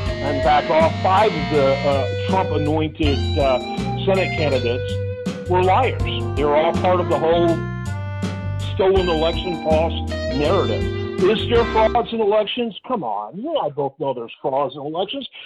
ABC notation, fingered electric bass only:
X:1
M:4/4
L:1/16
Q:"Swing 16ths" 1/4=81
K:Gdor
V:1 name="Fingered electric bass" clef=bass
G,,,2 z2 G,,2 z =B,,,3 G,,3 G,,,2 z | F,,,2 z2 =B,,,3 G,,,3 G,, z2 G,,,3 | G,,,2 z2 G,,2 z =B,,,3 G,,3 G,,,2 z | C,,2 z2 E,,3 C,, G,,,2 G,, z2 G,,, C,,2 |
z16 |]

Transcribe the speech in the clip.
In fact, all five of the uh, Trump anointed uh, Senate candidates were liars. They were all part of the whole stolen election false narrative. Is there frauds in elections? Come on. You and I both know there's frauds in elections.